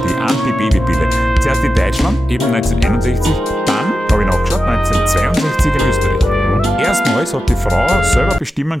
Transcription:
Already playing: analog synth pad A#2 A#3 E4, tine electric piano C3 A#3 C4 C#4 E4 C#5, clean electric guitar C#4 E4 A#4, muted trumpet C5
0.08 muted fingered electric bass stroke, closed hi-hat
0.28 clean electric guitar C#4 E4 A#4, finger snap, snare, closed hi-hat
0.33 muted trumpet C#5
0.71 fingered electric bass A#1, muted trumpet C5, kick, closed hi-hat
0.93 closed hi-hat
1.12 closed hi-hat
1.37 kick
1.54 closed hi-hat
1.77 kick, closed hi-hat
1.96 finger snap, snare, closed hi-hat
2.00 fingered electric bass C2
2.39 tine electric piano C3 A#3 E4, clean electric guitar C#4 E4 A#4, closed hi-hat
2.43 tine electric piano C#5
2.63 fingered electric bass E1, closed hi-hat
2.81 fingered electric bass F1, tine electric piano F3 D#4 G#4 G5, analog synth pad F3 G#3 D#4 A#4 G5, kick, closed hi-hat
2.86 tine electric piano A#4
3.04 closed hi-hat
3.21 muted trumpet B4
3.25 clean electric guitar D#4 G#4 A#4, closed hi-hat
3.30 muted trumpet C5
3.46 closed hi-hat
3.50 muted fingered electric bass stroke
3.67 clean electric guitar D#4 G#4 A#4, finger snap, snare, closed hi-hat
4.09 fingered electric bass F1, kick, closed hi-hat
4.32 closed hi-hat
4.50 closed hi-hat
4.56 muted trumpet D#5
4.93 clean electric guitar D#4 G#4 A#4, closed hi-hat
5.17 closed hi-hat
5.34 finger snap, snare, closed hi-hat
5.40 muted trumpet C5
5.59 fingered electric bass G1, kick, closed hi-hat
5.77 tine electric piano F3 D#4 G4 G#4, clean electric guitar D#4 G#4 A#4, closed hi-hat
5.81 fingered electric bass F#1, tine electric piano A#4
6.01 closed hi-hat
6.19 fingered electric bass G1, tine electric piano G3 F4 A4, analog synth pad G3 A3 F4 B4, kick, closed hi-hat
6.23 tine electric piano B4, muted trumpet D5
6.59 muted trumpet E5
6.64 clean electric guitar B3 F4 A4, muted trumpet F5, closed hi-hat
6.84 muted fingered electric bass stroke, closed hi-hat
7.05 clean electric guitar B3 F4 A4, finger snap, snare, closed hi-hat
7.48 fingered electric bass F1, muted trumpet F5, kick, closed hi-hat
7.70 closed hi-hat
7.88 fingered electric bass F1, tine electric piano F3 D#4 G#4 A4, analog synth pad F3 C#4 D#4 G#5, closed hi-hat
7.93 tine electric piano C#5
8.13 fingered electric bass G#1, kick, closed hi-hat
8.31 fingered electric bass A1, closed hi-hat

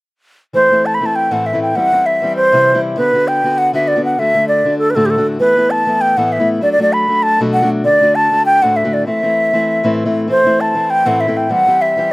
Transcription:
0.53 steel-string acoustic guitar E3 A3 C4 E4, flute C5
0.70 steel-string acoustic guitar E3 A3 C4 E4
0.86 flute A5
0.94 flute B5
1.00 steel-string acoustic guitar E3 A3 C4 E4
1.06 flute A5
1.16 flute G5
1.31 steel-string acoustic guitar A2 E3 A3 C4 E4, flute F#5
1.46 flute E5
1.53 steel-string acoustic guitar A2 E3 A3 C4 E4
1.62 flute G5
1.75 steel-string acoustic guitar E3 G3 C4 E4, flute F#5
1.92 steel-string acoustic guitar E3 G3 C4 E4
2.06 flute E5
2.22 steel-string acoustic guitar E3 G3 C4 E4
2.36 flute C5
2.52 steel-string acoustic guitar C3 E3 G3 C4 E4
2.75 steel-string acoustic guitar C3 E3 G3 C4 E4
2.96 steel-string acoustic guitar D3 B3 D4 F#4, flute B4
3.13 steel-string acoustic guitar D3 B3 D4 F#4
3.28 flute G5
3.43 steel-string acoustic guitar D3 B3 D4 F#4
3.58 flute F#5
3.73 steel-string acoustic guitar D3 B3 D4 F#4, flute E5
3.88 flute D5
3.96 steel-string acoustic guitar D3 B3 D4 F#4
4.05 flute F#5
4.18 steel-string acoustic guitar D3 A3 D4 F#4, flute E5
4.34 steel-string acoustic guitar D3 A3 D4 F#4
4.48 flute D5
4.65 steel-string acoustic guitar D3 A3 D4 F#4
4.79 flute A4
4.90 flute B4
4.95 steel-string acoustic guitar D2 A2 D3 A3 D4 F#4, flute A4
5.06 flute G4
5.10 flute A4
5.18 steel-string acoustic guitar D2 A2 D3 A3 D4 F#4
5.39 steel-string acoustic guitar E3 A3 B3 E4, flute B4
5.56 steel-string acoustic guitar E3 A3 B3 E4
5.71 flute A5
5.86 steel-string acoustic guitar E3 A3 B3 E4
6.01 flute G5
6.17 steel-string acoustic guitar A2 E3 A3 B3 E4, flute F#5
6.32 flute E5
6.40 steel-string acoustic guitar A2 E3 A3 B3 E4
6.61 steel-string acoustic guitar F#3 A3 D4 F#4, flute D5
6.72 flute D5
6.78 steel-string acoustic guitar F#3 A3 D4 F#4
6.82 flute D5
6.93 flute B5
7.08 steel-string acoustic guitar F#3 A3 D4 F#4
7.23 flute A5
7.40 steel-string acoustic guitar B2 F#3 A3 D4 F#4
7.53 flute F#5
7.62 steel-string acoustic guitar B2 F#3 A3 D4 F#4
7.84 steel-string acoustic guitar D3 A3 D4 F#4, flute D5
8.00 steel-string acoustic guitar D3 A3 D4 F#4
8.15 flute A5
8.30 steel-string acoustic guitar D3 A3 D4 F#4
8.46 flute G5
8.62 steel-string acoustic guitar D2 A2 D3 A3 D4 F#4, flute F#5
8.76 flute E5
8.84 steel-string acoustic guitar D2 A2 D3 A3 D4 F#4
8.93 flute D5
9.06 steel-string acoustic guitar E3 A3 C4 E4, flute E5
9.22 steel-string acoustic guitar E3 A3 C4 E4
9.53 steel-string acoustic guitar E3 A3 C4 E4
9.83 steel-string acoustic guitar A2 E3 A3 C4 E4
10.05 steel-string acoustic guitar A2 E3 A3 C4 E4
10.28 steel-string acoustic guitar E3 A3 C4 E4, flute C5
10.44 steel-string acoustic guitar E3 A3 C4 E4
10.61 flute A5
10.74 steel-string acoustic guitar E3 A3 C4 E4
10.90 flute G5
11.05 steel-string acoustic guitar A2 E3 A3 C4 E4, flute F#5
11.20 flute E5
11.27 steel-string acoustic guitar A2 E3 A3 C4 E4
11.37 flute G5
11.49 steel-string acoustic guitar E3 G3 C4 G4, flute F#5
11.66 steel-string acoustic guitar E3 G3 C4 G4
11.81 flute E5
11.96 steel-string acoustic guitar E3 G3 C4 G4

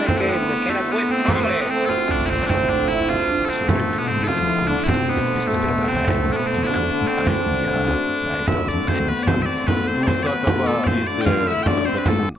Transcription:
Already playing: hurdy-gurdy D3 A3, hammered dulcimer A3 D4 E4 D5
0.07 bagpipes C4, hammered dulcimer C4, frame drum
0.18 bagpipes C4 D4
0.27 hammered dulcimer B3, bagpipes B3
0.68 hammered dulcimer A3, bagpipes A3, frame drum
0.89 hammered dulcimer B3, bagpipes B3
1.09 hammered dulcimer C4, bagpipes C4, frame drum
1.28 bagpipes A3, hammered dulcimer A3, frame drum
1.36 bagpipes B3
1.43 hammered dulcimer A3, bagpipes A3
1.61 bagpipes B3
1.69 hammered dulcimer C4, bagpipes C4
1.86 bagpipes F4 A4, hammered dulcimer F4
1.90 frame drum
2.08 hammered dulcimer D4, bagpipes D4
2.26 hammered dulcimer C4, bagpipes C4 E4, frame drum
2.46 hammered dulcimer C4, bagpipes C4 D4, frame drum
2.63 hammered dulcimer E4
2.69 hammered dulcimer D4, bagpipes D4, frame drum
2.84 hammered dulcimer E4 F4, bagpipes E4
3.08 hammered dulcimer F4, bagpipes F4, frame drum
3.29 hammered dulcimer D4, frame drum
3.45 bagpipes A4
3.49 bagpipes C4
3.62 hammered dulcimer B3
3.68 viola da gamba A2, hurdy-gurdy D3 A3, bagpipes A3, hammered dulcimer A3, frame drum
3.98 viola da gamba B2, hammered dulcimer B3, bagpipes B3
4.07 viola da gamba C3, bagpipes C4
4.24 hammered dulcimer F4, bagpipes F4 A4
4.29 viola da gamba F3, frame drum
4.47 hammered dulcimer E4
4.67 viola da gamba D3, bagpipes D4, hammered dulcimer D4, frame drum
4.84 hammered dulcimer C4, bagpipes E4
4.88 viola da gamba C3, bagpipes C4, frame drum
5.08 viola da gamba B2, hammered dulcimer B3, bagpipes B3
5.29 hammered dulcimer B3
5.47 viola da gamba A2, bagpipes A3, hammered dulcimer A3, frame drum
5.68 viola da gamba B2
5.88 viola da gamba C3, bagpipes C4, hammered dulcimer C4, frame drum
6.08 viola da gamba A2, bagpipes A3, hammered dulcimer A3, frame drum
6.16 hammered dulcimer A3
6.24 hammered dulcimer A3
6.32 bagpipes D4
6.37 viola da gamba B2, bagpipes B3, hammered dulcimer B3
6.46 bagpipes C4
6.64 viola da gamba D3, bagpipes D4 E4
6.68 hammered dulcimer D4, frame drum
6.88 viola da gamba D3
7.08 bagpipes C4, hammered dulcimer C4, frame drum
7.27 viola da gamba D3, bagpipes D4, hammered dulcimer D4, frame drum
7.87 frame drum
8.09 frame drum
8.28 frame drum
8.47 hurdy-gurdy D3 A3, viola da gamba E4, bagpipes E5, frame drum
8.68 viola da gamba D4, bagpipes D5, frame drum
8.88 viola da gamba C4, bagpipes C5, frame drum
9.08 viola da gamba B3, bagpipes B4
9.23 bagpipes D5
9.27 viola da gamba C4, bagpipes C5, frame drum
9.42 bagpipes D5 E5
9.47 frame drum
9.67 viola da gamba B3, bagpipes B4, frame drum
9.87 viola da gamba C4, bagpipes C5, frame drum
10.03 bagpipes C5 D5
10.08 frame drum
10.23 bagpipes B4 D5
10.27 viola da gamba B3
10.47 viola da gamba B3, frame drum
10.67 bagpipes A4, frame drum
10.84 bagpipes C5 D5, frame drum
10.88 viola da gamba C4
11.07 viola da gamba D4, bagpipes D5, frame drum
11.21 bagpipes G5
11.26 viola da gamba F4, bagpipes F5, frame drum
11.47 viola da gamba E4, bagpipes E5
11.63 viola da gamba D4, bagpipes G5, frame drum
11.67 bagpipes D5
11.85 viola da gamba C4, bagpipes C5, frame drum
11.98 bagpipes B4
12.06 viola da gamba A3, bagpipes A4, frame drum
12.25 viola da gamba A3, frame drum

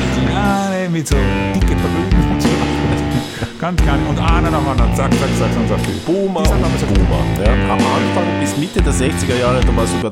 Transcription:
Already playing: picked electric bass C2
0.45 open hi-hat
1.11 picked electric bass G2, kick, open hi-hat
1.62 picked electric bass F2, kick
1.78 open hi-hat
2.11 picked electric bass D2, kick
2.44 snare, open hi-hat
3.11 open hi-hat
3.78 picked electric bass D#2, kick, open hi-hat
4.12 picked electric bass A#1
4.28 picked electric bass D#2, kick
4.45 open hi-hat
4.78 picked electric bass A#1, kick
5.11 snare, open hi-hat
5.78 open hi-hat
6.45 picked electric bass C2, kick, open hi-hat
6.63 snare
6.95 picked electric bass A1, kick
7.12 open hi-hat
7.46 picked electric bass G2, kick
7.79 snare, open hi-hat
8.46 open hi-hat
8.79 picked electric bass F2, kick
9.12 open hi-hat
9.29 snare
9.46 picked electric bass C2
9.62 picked electric bass F2, kick
9.78 open hi-hat

